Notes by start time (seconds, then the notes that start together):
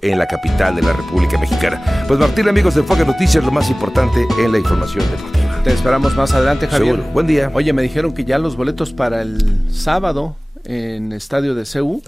0.13 F#5
0.30 F#5
0.47 E1 E2 B2 E3 G#3 B3 E4, kick, closed hi-hat
0.65 E3 G#3 B3 E4 G#5, closed hi-hat
0.82 B1 E2 B2 E3 G#3 B3 E4 B5, snare, closed hi-hat
0.99 E3 G#3 B3 E4, muted upright bass stroke, closed hi-hat
1.17 C#2 E3 G#3 B3 E4 B5, kick, closed hi-hat
1.34 E3 G#3 B3 E4 G#5, kick, closed hi-hat
1.51 C#2 E2 B2 E3 G#3 B3 E4 F#5, snare, closed hi-hat
1.69 E3 G#3 B3 E4, closed hi-hat
1.86 E1 E2 B2 E3 G#3 B3 E4 E5, kick, closed hi-hat
2.03 E3 G#3 B3 E4, muted upright bass stroke, closed hi-hat
2.21 A1 E2 B2 E3 G#3 B3 E4, snare, closed hi-hat
2.38 E3 G#3 B3 E4, muted upright bass stroke, closed hi-hat
2.56 C#2 E3 G#3 B3 E4, kick, closed hi-hat
2.73 E3 G#3 B3 E4, muted upright bass stroke, closed hi-hat
2.90 A#1 E2 B2 E3 G#3 B3 E4 F#5, snare, closed hi-hat
3.08 E3 G#3 B3 E4 F#5, closed hi-hat
3.25 B1 B2 D#3 A3 B3 F#4, kick, closed hi-hat
3.43 A3 B3 F#4 G#5, muted upright bass stroke, closed hi-hat
3.60 F#2 B2 D#3 A3 B3 F#4 A5, snare, closed hi-hat
3.78 A3 B3 F#4, muted upright bass stroke, closed hi-hat
3.95 G#2 D#3 A3 B3 F#4 B5, kick, closed hi-hat
4.12 A3 B3 F#4 B5, muted upright bass stroke, kick, closed hi-hat
4.30 A2 B2 D#3 A3 B3 F#4 C#6, snare, closed hi-hat
4.48 A3 B3 F#4, muted upright bass stroke, closed hi-hat
4.65 E1 E2 B2 E3 G#3 B3 E4 E6, kick, closed hi-hat
4.82 E3 G#3 B3 E4, muted upright bass stroke, closed hi-hat
5.00 A1 E2 B2 E3 G#3 B3 E4, snare, closed hi-hat
5.17 E3 G#3 B3 E4, muted upright bass stroke, closed hi-hat
5.34 C#2 E3 G#3 B3 E4, kick, closed hi-hat
5.52 E3 G#3 B3 E4, closed hi-hat
5.69 E2 B2 E3 G#3 B3 E4, snare, closed hi-hat
5.86 E3 G#3 B3 E4, muted upright bass stroke, closed hi-hat
6.02 E1 E2 B2 E3 E6, kick, snare
6.07 G#3 B3 E4
6.28 E1 E2 B2 E3 E6, kick, crash
6.33 G#3 B3 E4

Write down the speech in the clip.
en la capital de la República Mexicana. Pues Martín, amigos de Enfoque Noticias, lo más importante en la información deportiva. Te esperamos más adelante, Javier. Seguro. Buen día. Oye, me dijeron que ya los boletos para el sábado en Estadio de CEU.